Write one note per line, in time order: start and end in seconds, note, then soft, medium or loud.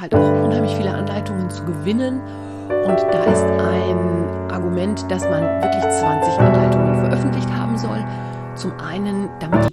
0.12 3.24 G2 soft
0.12 3.24 D3 soft
0.12 3.23 A3 soft
0.12 2.46 G4 soft
0.12 2.47 B4 medium
2.70 2.89 F#4 soft
2.70 2.88 D5 soft
2.88 3.08 G4 soft
2.88 3.07 E5 soft
3.08 3.26 F#4 soft
3.08 3.29 D5 soft
3.26 6.36 F#2 soft
3.26 6.36 F#3 soft
3.26 6.35 A3 soft
3.26 6.36 F#4 soft
3.30 5.20 D5 medium
5.22 5.41 D5 soft
5.42 5.61 E5 soft
5.63 5.81 E5 soft
5.63 5.81 F#5 soft
5.82 6.19 A4 soft
5.82 6.19 F#5 soft
6.03 6.20 A5 soft
6.22 6.59 C5 soft
6.22 6.58 A5 soft
6.38 9.50 E2 medium
6.38 9.50 B2 medium
6.38 9.49 G3 medium
6.38 9.50 F#4 soft
6.42 9.51 E5 medium
9.53 9.68 D2 medium
9.53 9.68 A2 medium
9.53 9.68 F#3 medium
9.53 9.68 E4 soft
9.53 9.68 D5 medium